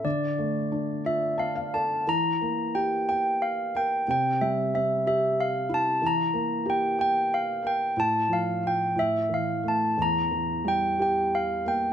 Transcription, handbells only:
0.05 1.69 D5 medium
1.06 1.41 E5 medium
1.39 1.74 F5 medium
1.74 2.08 A5 medium
2.09 2.77 A#5 medium
2.75 3.08 G5 medium
3.09 3.24 G5 medium
3.42 3.57 F5 medium
3.77 4.09 G5 medium
4.11 4.39 G5 medium
4.41 4.74 E5 medium
4.75 5.06 E5 medium
5.07 5.39 E5 medium
5.41 5.69 F5 medium
5.74 6.05 A5 medium
6.07 6.70 A#5 medium
6.70 7.00 G5 medium
7.01 7.33 G5 medium
7.34 7.66 F5 medium
7.67 7.99 G5 medium
8.00 8.32 A5 medium
8.33 8.65 F5 medium
8.67 8.96 G5 medium
8.99 9.32 E5 medium
9.34 9.67 F5 medium
9.68 10.01 A5 medium
10.02 10.69 A#5 medium
10.68 11.01 G5 medium
11.02 11.34 G5 medium
11.35 11.67 F5 medium
11.68 11.92 G5 medium

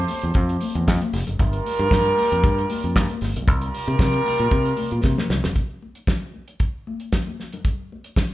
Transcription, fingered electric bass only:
0.23 0.33 E2 medium
0.35 0.56 F2 loud
0.75 0.88 E2 loud
0.88 0.98 F2 medium
1.13 1.24 F1 loud
1.27 1.37 F#1 medium
1.40 1.60 G1 loud
1.79 1.89 G2 loud
1.91 2.12 G2 medium
2.32 2.41 F2 loud
2.44 2.64 G2 loud
2.84 2.96 F2 medium
2.96 3.07 G2 loud
3.22 3.32 G1 medium
3.36 3.48 B1 medium
3.48 3.68 C2 loud
3.88 3.97 C3 medium
3.99 4.20 C3 medium
4.40 4.49 A#2 medium
4.52 4.72 C3 loud
4.92 5.01 A#2 medium
5.04 5.15 C3 loud
5.30 5.41 C2 medium
5.44 5.53 E1 medium

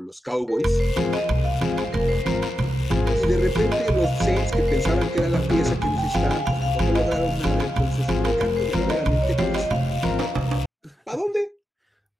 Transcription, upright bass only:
0.64 0.90 F1 loud
0.97 1.10 G#1 medium
1.29 1.55 C2 loud
1.61 1.87 G#1 medium
1.94 2.20 F1 loud
2.26 2.39 G#1 medium
2.59 2.85 C2 loud
2.91 3.17 G#1 medium
3.24 3.49 F1 loud
3.56 3.69 G#1 medium
3.88 4.14 C2 loud
4.21 4.47 G#1 medium
4.53 4.79 F1 loud
4.85 4.98 G#1 medium
5.18 5.44 C2 medium
5.50 5.76 G#1 medium
5.83 6.08 F1 loud
6.15 6.28 G#1 medium
6.47 6.73 C2 loud
6.79 7.05 G#1 medium
7.12 7.38 F1 loud
7.45 7.57 G#1 medium
7.77 8.03 C2 loud
8.09 8.35 G#1 medium
8.41 8.67 F1 medium
8.74 8.87 G#1 medium
9.06 9.32 C2 loud
9.38 9.64 G#1 medium
9.71 9.97 F1 loud
10.03 10.16 G#1 medium
10.36 10.61 C2 loud

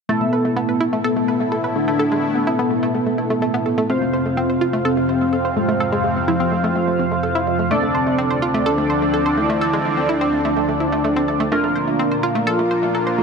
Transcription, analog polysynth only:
0.09 3.87 A3 medium
0.09 3.87 E4 medium
0.09 3.87 A4 medium
3.90 7.68 F4 medium
3.90 7.68 C5 medium
3.90 7.68 F5 medium
7.71 11.49 D4 medium
7.71 11.49 A4 medium
7.71 11.49 D5 medium
11.52 13.22 A#3 medium
11.52 13.22 F4 medium
11.52 13.22 A#4 medium

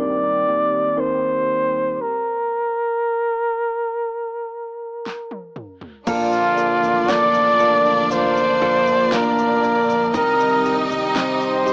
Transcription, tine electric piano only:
0.00 1.96 D#3 medium
0.00 0.97 C4 soft
0.00 0.97 D#4 soft
0.00 0.98 A#4 soft
0.97 1.96 C4 soft
0.97 1.97 D#4 soft
0.97 1.97 A#4 soft
6.07 6.57 A#3 medium
6.58 7.08 A#3 medium
7.09 7.59 A#3 medium
7.60 8.10 A#3 medium
8.11 8.61 A#3 medium
8.62 9.11 A#3 medium
9.12 9.62 A#3 medium
9.63 10.13 A#3 medium
10.14 11.14 C4 medium
10.65 11.65 G4 medium
11.16 11.73 C4 medium
11.67 11.73 G4 medium

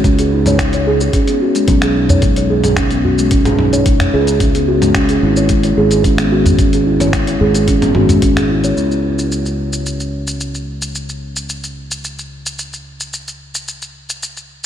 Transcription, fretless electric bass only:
0.04 1.08 C#2 loud
1.68 4.08 B1 loud
4.14 5.17 C#2 medium
5.23 5.72 G#1 medium
5.77 7.35 G#1 medium
7.41 7.90 G#1 medium
7.95 8.72 G#1 medium
8.77 14.66 C#2 medium

